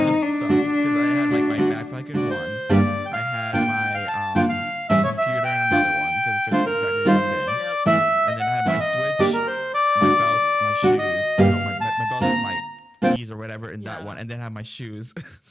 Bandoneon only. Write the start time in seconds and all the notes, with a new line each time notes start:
2.16 D5
2.30 C5
2.72 D5
3.06 G5
3.13 F5
3.53 G5
3.94 F5
4.08 A5
4.35 G5
4.49 F5
4.89 E5
5.04 C#5
5.18 E5
5.45 G5
6.53 C5
6.66 A#4
7.08 C5
7.47 D5
7.87 E5
8.27 D#5
8.40 F#5
8.67 E5
8.80 D#5
9.19 D5
9.34 A#4
9.47 C5
9.74 D5
10.85 F#5
10.99 D#5
11.40 F5
11.81 A5
12.22 A#5
13.04 G5